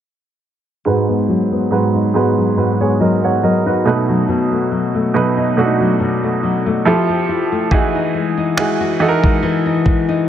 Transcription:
0.85 G#2 G#3 F#4 B4
1.09 B3
1.29 F#3
1.51 B3
1.71 G#2 F#3 G#3 F#4 B4
1.94 D#4
2.14 G#2 G#3 B3 F#4 B4
2.37 F#3
2.57 G#2 F#4 B4
2.80 B3 G#4 C#5
3.00 F#3 A#4 D#5
3.23 B3 C#5 F#5
3.43 F#3 A#4 D#5
3.66 D#4 F#4 B4
3.85 B2 A3 D#4 B4
4.09 F#3
4.28 B2
4.52 A3
4.71 F#3
4.94 A3
5.14 B2 F#3 A3 D#4 B4
5.37 D#4
5.57 B2 A3 D4 F#4
5.65 D#4
5.80 F#3
6.00 B2
6.23 A3
6.43 F#3
6.66 A3
6.85 F3 E4 G4 A4
7.09 G4
7.29 E4
7.52 A3
7.71 E3 D#4 F#4 G#4, kick
7.95 D#4
8.14 G#3
8.38 D#4
8.57 E3 G#3 D#4 F#4 G#4, finger snap
8.80 F#4
9.00 E3 D#4 F#4 A4
9.08 A#4
9.23 G#3, kick
9.43 E3
9.66 D#4
9.86 G#3, kick
10.09 D#4

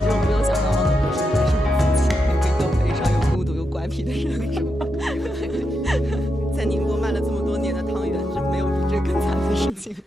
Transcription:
Already playing: G#1 F#3 C#4 E4 F#4 G#4 B4 C#5 D#5
0.09 G#3, shaker
0.21 E4 C#5, kick, low conga, shaker
0.40 G#4
0.52 C#4 D#5, darbuka tek, shaker
0.71 G#4, darbuka dum, shaker
0.85 C#2 E3 B3 C#4 F#4, kick, shaker
1.03 F#4, low conga
1.17 G#4, shaker
1.33 C#2 B4, darbuka dum, shaker
1.48 B4, kick, darbuka tek, shaker
1.65 G#3, darbuka ka, darbuka tek
1.79 E4, low conga, shaker
1.97 G#4, shaker
2.10 C#4, finger snap, kick, shaker
2.28 G#4
2.41 B4, darbuka tek, shaker
2.59 B3, low conga, shaker
2.73 G#1 B3, kick, shaker
2.90 G#4, high tom, darbuka ka, darbuka tek
3.04 G#1 G#4, mid tom, shaker
3.21 C#2 G#4, mid tom, darbuka tek, shaker
3.36 C#2 C#3 C#4 E4 G#4 C#5 D#5
4.15 E3 G#3 C#4 E4 G#4
4.30 shaker
4.60 E3 G#3 C#4 E4 G#4
4.92 E3 G#3 C#4 E4 G#4, shaker
5.10 shaker
5.24 shaker
5.52 A3 B3 C#4 E4, shaker
5.56 G#4
5.72 shaker
5.86 C#2 A3 C#4, shaker
6.18 shaker
6.35 shaker
6.49 shaker
6.64 A3 B3 C#4 E4 G#4
6.80 shaker
6.98 shaker
7.09 A3 B3 C#4 E4 G#4, shaker
7.41 A3 B3 C#4 E4 G#4, shaker
7.61 shaker
7.74 shaker
8.02 F#3 A3 C#4 E4, shaker
8.06 G#4
8.23 shaker
8.35 C#2 F#3 C#4 G#4, shaker
8.53 F#4
8.66 G#4, shaker
8.84 B4, shaker
8.98 B4, shaker
9.14 F#3 G#3 C#4 E4 G#4
9.28 E4, shaker
9.46 G#4, shaker
9.59 F#3 A3 C#4 E4 G#4, shaker

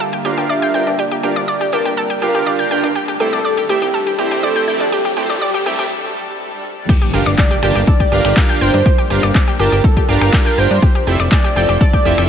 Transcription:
Already playing: D3 G3 A#3 F4 G4 F5, riser
0.00 A4, closed hi-hat, shaker
0.13 G4, closed hi-hat
0.25 G1 D4 F4 G4 A#4 F5, open hi-hat, shaker
0.38 G1 G4, closed hi-hat, shaker
0.49 D5 E5, closed hi-hat, shaker
0.62 G5, closed hi-hat, shaker
0.74 G1 D4 F4 G4 A#4 G5, open hi-hat, shaker
0.87 G1 D4, closed hi-hat, shaker
0.99 D4 G4 D5, closed hi-hat, shaker
1.11 G4, closed hi-hat
1.23 G1 D4 F4 G4 A#4 F5, open hi-hat, shaker
1.36 G1 D5, closed hi-hat, shaker
1.48 D5, closed hi-hat, shaker
1.61 G4, closed hi-hat
1.72 G1 D4 F4 G4 A#4 A5, open hi-hat, shaker
1.85 G1 G4, closed hi-hat, shaker
1.97 A4, closed hi-hat, shaker
2.10 G4, closed hi-hat
2.22 G1 D4 F4 G4 A#4 F5, open hi-hat, shaker
2.34 G1 G4, closed hi-hat, shaker
2.46 D5, closed hi-hat, shaker
2.59 G5, closed hi-hat, shaker
2.71 G1 D4 F4 G4 A#4 G5, open hi-hat, shaker
2.83 G1 D4, closed hi-hat, shaker
2.95 C3 A3 G4, closed hi-hat, shaker
3.08 G4, closed hi-hat
3.20 C2 A3 C4 E4 G4 A4 C5, open hi-hat, shaker
3.33 C2 D5, closed hi-hat, shaker
3.45 D5, closed hi-hat, shaker
3.57 G4, closed hi-hat
3.69 C2 A3 C4 E4 G4 E5, open hi-hat, shaker
3.82 C2 G4, closed hi-hat, shaker
3.94 A4, closed hi-hat, shaker
4.06 G4, closed hi-hat
4.18 C2 A3 C4 E4 G4 C5, open hi-hat, shaker
4.31 C2 G4, closed hi-hat, shaker
4.43 A4 D5, closed hi-hat, shaker
4.55 G5, closed hi-hat, shaker
4.67 C2 A3 C4 E4 G4 D5 G5, open hi-hat, shaker
4.80 C2 D4, closed hi-hat, shaker
4.91 G4 A4, closed hi-hat, shaker
5.05 G4, closed hi-hat
5.16 C2 A3 C4 E4 G4 C5, open hi-hat, shaker
5.29 C2 D5, closed hi-hat, shaker
5.41 D5, closed hi-hat, shaker
5.54 G4, closed hi-hat
5.65 C2 A3 C4 E4 G4 E5, open hi-hat, shaker
5.79 C2 G4, closed hi-hat, shaker
5.91 swell
6.88 D3 G3 A#3 D4 G4, kick, closed hi-hat, crash, impact, shaker
7.02 G4, closed hi-hat, shaker
7.14 G1 D4 F4 G4 A#4 F5, open hi-hat, shaker
7.26 G1 D5, finger snap, closed hi-hat, shaker
7.38 D5, kick, clap, closed hi-hat, shaker
7.50 G4, closed hi-hat, shaker
7.62 G1 D4 F4 G4 A#4 A5, finger snap, open hi-hat, shaker
7.75 G1 G4, closed hi-hat, shaker
7.87 A4 D5, kick, closed hi-hat, shaker
8.00 G4, kick, closed hi-hat
8.12 G1 D4 F4 G4 A#4 F5, open hi-hat, shaker
8.25 G1 G4, finger snap, closed hi-hat, shaker
8.37 D5, kick, clap, closed hi-hat, shaker
8.49 G5, closed hi-hat
8.61 G1 D4 F4 G4 A#4 C5 G5, open hi-hat, shaker
8.74 G2 D4, closed hi-hat, shaker
8.86 G4, kick, closed hi-hat, shaker
8.98 G4, closed hi-hat, shaker
9.10 G1 D4 F4 G4 A#4 F5, open hi-hat, shaker
9.22 G1 D5, finger snap, closed hi-hat, shaker
9.35 D5, kick, clap, closed hi-hat, shaker
9.48 G4, closed hi-hat, shaker
9.59 G1 D4 F4 G4 A#4 A5, open hi-hat, shaker
9.72 G1 G4, closed hi-hat, shaker
9.84 A4, kick, closed hi-hat, shaker
9.97 G4, kick, closed hi-hat
10.09 G1 D4 F4 G4 A#4 F5, open hi-hat, shaker
10.21 G1 G4, finger snap, closed hi-hat, shaker
10.33 D5, kick, clap, closed hi-hat, shaker
10.46 G5, closed hi-hat
10.58 G1 D4 F4 G4 A#4 C5 G5, open hi-hat, shaker
10.71 G2 D4, closed hi-hat, shaker
10.82 C3 F3 A3 G4 E5, kick, closed hi-hat, shaker
10.95 G4, closed hi-hat, shaker
11.07 F1 C4 E4 F4 G4 A4 E5, open hi-hat, shaker
11.20 F1 D5, finger snap, closed hi-hat, shaker
11.31 D5, kick, clap, closed hi-hat, shaker
11.44 G4, closed hi-hat, shaker
11.56 F1 C4 E4 F4 G4 A4 G5, open hi-hat, shaker
11.69 F1 G4, closed hi-hat, shaker
11.81 A4 D5, kick, closed hi-hat, shaker
11.93 G4, kick, closed hi-hat
12.05 F1 C4 E4 F4 G4 A4 E5, open hi-hat, shaker
12.18 F1 G4, finger snap, closed hi-hat, shaker

